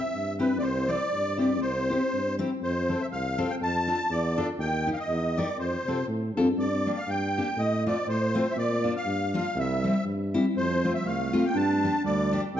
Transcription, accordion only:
0, 0, Header, 1, 2, 480
1, 0, Start_track
1, 0, Key_signature, -1, "major"
1, 0, Tempo, 496689
1, 612, Time_signature, 2, 2, 24, 8
1, 12175, End_track
2, 0, Start_track
2, 0, Title_t, "Accordion"
2, 0, Program_c, 0, 21
2, 0, Note_on_c, 0, 76, 86
2, 345, Note_off_c, 0, 76, 0
2, 385, Note_on_c, 0, 71, 72
2, 558, Note_off_c, 0, 71, 0
2, 566, Note_on_c, 0, 74, 62
2, 601, Note_on_c, 0, 72, 83
2, 616, Note_off_c, 0, 74, 0
2, 850, Note_on_c, 0, 74, 91
2, 874, Note_off_c, 0, 72, 0
2, 1329, Note_off_c, 0, 74, 0
2, 1343, Note_on_c, 0, 74, 68
2, 1550, Note_off_c, 0, 74, 0
2, 1562, Note_on_c, 0, 72, 85
2, 2272, Note_off_c, 0, 72, 0
2, 2544, Note_on_c, 0, 72, 78
2, 2912, Note_on_c, 0, 76, 77
2, 2922, Note_off_c, 0, 72, 0
2, 2960, Note_off_c, 0, 76, 0
2, 3017, Note_on_c, 0, 77, 87
2, 3383, Note_on_c, 0, 79, 84
2, 3396, Note_off_c, 0, 77, 0
2, 3432, Note_off_c, 0, 79, 0
2, 3509, Note_on_c, 0, 81, 115
2, 3981, Note_on_c, 0, 74, 87
2, 3992, Note_off_c, 0, 81, 0
2, 4317, Note_off_c, 0, 74, 0
2, 4447, Note_on_c, 0, 79, 95
2, 4733, Note_off_c, 0, 79, 0
2, 4764, Note_on_c, 0, 77, 58
2, 4820, Note_off_c, 0, 77, 0
2, 4825, Note_on_c, 0, 75, 77
2, 5188, Note_on_c, 0, 74, 80
2, 5201, Note_off_c, 0, 75, 0
2, 5391, Note_off_c, 0, 74, 0
2, 5407, Note_on_c, 0, 72, 73
2, 5854, Note_off_c, 0, 72, 0
2, 6371, Note_on_c, 0, 74, 81
2, 6743, Note_on_c, 0, 77, 77
2, 6755, Note_off_c, 0, 74, 0
2, 6857, Note_off_c, 0, 77, 0
2, 6859, Note_on_c, 0, 79, 85
2, 7336, Note_on_c, 0, 75, 82
2, 7351, Note_off_c, 0, 79, 0
2, 7576, Note_off_c, 0, 75, 0
2, 7606, Note_on_c, 0, 74, 81
2, 7802, Note_off_c, 0, 74, 0
2, 7817, Note_on_c, 0, 72, 88
2, 8225, Note_on_c, 0, 76, 75
2, 8240, Note_off_c, 0, 72, 0
2, 8285, Note_off_c, 0, 76, 0
2, 8296, Note_on_c, 0, 74, 84
2, 8633, Note_off_c, 0, 74, 0
2, 8665, Note_on_c, 0, 77, 84
2, 9040, Note_off_c, 0, 77, 0
2, 9054, Note_on_c, 0, 77, 91
2, 9264, Note_off_c, 0, 77, 0
2, 9267, Note_on_c, 0, 76, 86
2, 9706, Note_off_c, 0, 76, 0
2, 10216, Note_on_c, 0, 72, 97
2, 10562, Note_off_c, 0, 72, 0
2, 10578, Note_on_c, 0, 76, 81
2, 10695, Note_on_c, 0, 77, 83
2, 10696, Note_off_c, 0, 76, 0
2, 11071, Note_on_c, 0, 79, 79
2, 11078, Note_off_c, 0, 77, 0
2, 11179, Note_on_c, 0, 81, 100
2, 11182, Note_off_c, 0, 79, 0
2, 11623, Note_off_c, 0, 81, 0
2, 11651, Note_on_c, 0, 74, 89
2, 11996, Note_off_c, 0, 74, 0
2, 12144, Note_on_c, 0, 79, 99
2, 12175, Note_off_c, 0, 79, 0
2, 12175, End_track
0, 0, End_of_file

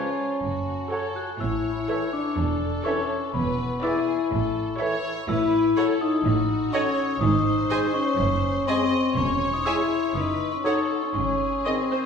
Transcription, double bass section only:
0, 0, Header, 1, 2, 480
1, 0, Start_track
1, 0, Tempo, 486224
1, 1384, Time_signature, 4, 2, 24, 8
1, 9537, Tempo, 500000
1, 11837, End_track
2, 0, Start_track
2, 0, Title_t, "Double bass section"
2, 0, Program_c, 0, 48
2, 423, Note_on_c, 0, 30, 58
2, 802, Note_off_c, 0, 30, 0
2, 1384, Note_on_c, 0, 33, 60
2, 1764, Note_off_c, 0, 33, 0
2, 2343, Note_on_c, 0, 28, 58
2, 2719, Note_off_c, 0, 28, 0
2, 3296, Note_on_c, 0, 28, 65
2, 3684, Note_off_c, 0, 28, 0
2, 4271, Note_on_c, 0, 33, 64
2, 4645, Note_off_c, 0, 33, 0
2, 5221, Note_on_c, 0, 33, 74
2, 5598, Note_off_c, 0, 33, 0
2, 6177, Note_on_c, 0, 33, 67
2, 6553, Note_off_c, 0, 33, 0
2, 7125, Note_on_c, 0, 32, 82
2, 7507, Note_off_c, 0, 32, 0
2, 8089, Note_on_c, 0, 30, 79
2, 8470, Note_off_c, 0, 30, 0
2, 9051, Note_on_c, 0, 28, 76
2, 9433, Note_off_c, 0, 28, 0
2, 10005, Note_on_c, 0, 30, 60
2, 10383, Note_off_c, 0, 30, 0
2, 10971, Note_on_c, 0, 32, 62
2, 11352, Note_off_c, 0, 32, 0
2, 11837, End_track
0, 0, End_of_file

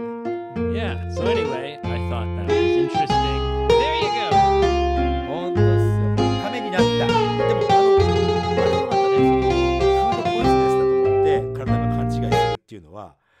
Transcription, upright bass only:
0, 0, Header, 1, 2, 480
1, 0, Start_track
1, 0, Key_signature, -4, "minor"
1, 0, Tempo, 628272
1, 1407, Time_signature, 4, 2, 24, 8
1, 2844, Tempo, 606061
1, 7644, Tempo, 631579
1, 9748, End_track
2, 0, Start_track
2, 0, Title_t, "Upright bass"
2, 0, Program_c, 0, 32
2, 425, Note_on_c, 0, 41, 82
2, 1060, Note_off_c, 0, 41, 0
2, 1401, Note_on_c, 0, 41, 83
2, 2028, Note_off_c, 0, 41, 0
2, 2362, Note_on_c, 0, 36, 83
2, 2985, Note_off_c, 0, 36, 0
2, 3326, Note_on_c, 0, 37, 94
2, 3957, Note_off_c, 0, 37, 0
2, 4294, Note_on_c, 0, 32, 92
2, 4916, Note_off_c, 0, 32, 0
2, 5257, Note_on_c, 0, 34, 98
2, 5876, Note_off_c, 0, 34, 0
2, 6205, Note_on_c, 0, 41, 98
2, 6826, Note_off_c, 0, 41, 0
2, 7151, Note_on_c, 0, 36, 91
2, 7781, Note_off_c, 0, 36, 0
2, 8105, Note_on_c, 0, 36, 81
2, 8422, Note_off_c, 0, 36, 0
2, 8593, Note_on_c, 0, 31, 66
2, 8814, Note_off_c, 0, 31, 0
2, 8832, Note_on_c, 0, 34, 64
2, 9054, Note_off_c, 0, 34, 0
2, 9072, Note_on_c, 0, 34, 88
2, 9698, Note_off_c, 0, 34, 0
2, 9748, End_track
0, 0, End_of_file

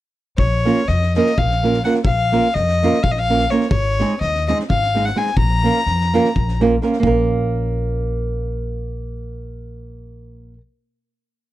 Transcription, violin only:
0, 0, Header, 1, 2, 480
1, 0, Start_track
1, 0, Key_signature, -5, "minor"
1, 0, Tempo, 476190
1, 394, Time_signature, 7, 3, 24, 8
1, 11621, End_track
2, 0, Start_track
2, 0, Title_t, "Violin"
2, 0, Program_c, 0, 40
2, 378, Note_on_c, 0, 73, 79
2, 885, Note_on_c, 0, 75, 77
2, 900, Note_off_c, 0, 73, 0
2, 1164, Note_off_c, 0, 75, 0
2, 1170, Note_on_c, 0, 75, 77
2, 1388, Note_on_c, 0, 77, 77
2, 1403, Note_off_c, 0, 75, 0
2, 1855, Note_off_c, 0, 77, 0
2, 1860, Note_on_c, 0, 78, 72
2, 1955, Note_off_c, 0, 78, 0
2, 2059, Note_on_c, 0, 77, 78
2, 2561, Note_on_c, 0, 75, 83
2, 2576, Note_off_c, 0, 77, 0
2, 3049, Note_on_c, 0, 77, 80
2, 3064, Note_off_c, 0, 75, 0
2, 3137, Note_on_c, 0, 75, 66
2, 3152, Note_off_c, 0, 77, 0
2, 3213, Note_on_c, 0, 77, 96
2, 3228, Note_off_c, 0, 75, 0
2, 3528, Note_on_c, 0, 73, 76
2, 3543, Note_off_c, 0, 77, 0
2, 3723, Note_off_c, 0, 73, 0
2, 3729, Note_on_c, 0, 73, 85
2, 4198, Note_off_c, 0, 73, 0
2, 4241, Note_on_c, 0, 75, 75
2, 4500, Note_off_c, 0, 75, 0
2, 4515, Note_on_c, 0, 75, 84
2, 4615, Note_off_c, 0, 75, 0
2, 4732, Note_on_c, 0, 77, 83
2, 5092, Note_on_c, 0, 78, 72
2, 5107, Note_off_c, 0, 77, 0
2, 5217, Note_on_c, 0, 80, 74
2, 5232, Note_off_c, 0, 78, 0
2, 5413, Note_off_c, 0, 80, 0
2, 5420, Note_on_c, 0, 82, 91
2, 6629, Note_off_c, 0, 82, 0
2, 11621, End_track
0, 0, End_of_file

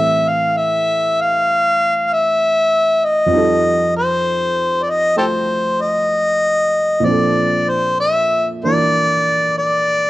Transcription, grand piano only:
0, 0, Header, 1, 2, 480
1, 0, Start_track
1, 0, Key_signature, -1, "major"
1, 0, Tempo, 924499
1, 1712, Time_signature, 4, 2, 24, 8
1, 2197, Tempo, 941915
1, 5187, End_track
2, 0, Start_track
2, 0, Title_t, "Grand piano"
2, 0, Program_c, 0, 0
2, 0, Control_c, 0, 64, 127
2, 0, Note_on_c, 0, 45, 44
2, 0, Note_on_c, 0, 52, 39
2, 0, Note_on_c, 0, 55, 37
2, 0, Note_on_c, 0, 60, 41
2, 0, Note_on_c, 0, 69, 49
2, 1694, Note_on_c, 0, 41, 42
2, 1706, Note_on_c, 0, 53, 34
2, 1708, Note_off_c, 0, 45, 0
2, 1710, Note_off_c, 0, 52, 0
2, 1714, Note_off_c, 0, 55, 0
2, 1717, Note_off_c, 0, 60, 0
2, 1718, Control_c, 0, 64, 0
2, 1720, Note_off_c, 0, 69, 0
2, 1722, Note_on_c, 0, 55, 38
2, 1734, Note_on_c, 0, 63, 39
2, 1750, Note_on_c, 0, 69, 49
2, 1824, Control_c, 0, 64, 127
2, 2671, Note_on_c, 0, 57, 33
2, 2678, Note_on_c, 0, 65, 26
2, 2679, Note_off_c, 0, 69, 0
2, 2686, Note_on_c, 0, 69, 33
2, 3607, Note_on_c, 0, 46, 39
2, 3615, Note_off_c, 0, 53, 0
2, 3623, Note_on_c, 0, 53, 33
2, 3625, Note_off_c, 0, 41, 0
2, 3632, Note_on_c, 0, 60, 34
2, 3633, Note_off_c, 0, 57, 0
2, 3637, Note_off_c, 0, 65, 0
2, 3639, Note_off_c, 0, 55, 0
2, 3641, Note_off_c, 0, 69, 0
2, 3641, Control_c, 0, 64, 0
2, 3645, Note_off_c, 0, 63, 0
2, 3648, Note_on_c, 0, 62, 33
2, 3663, Note_on_c, 0, 69, 40
2, 3717, Control_c, 0, 64, 127
2, 4439, Note_off_c, 0, 62, 0
2, 4440, Note_on_c, 0, 58, 33
2, 4446, Note_on_c, 0, 62, 31
2, 4451, Note_on_c, 0, 52, 30
2, 4457, Note_on_c, 0, 70, 37
2, 5187, Note_off_c, 0, 46, 0
2, 5187, Note_off_c, 0, 52, 0
2, 5187, Note_off_c, 0, 53, 0
2, 5187, Note_off_c, 0, 58, 0
2, 5187, Note_off_c, 0, 60, 0
2, 5187, Note_off_c, 0, 62, 0
2, 5187, Note_off_c, 0, 69, 0
2, 5187, Note_off_c, 0, 70, 0
2, 5187, End_track
0, 0, End_of_file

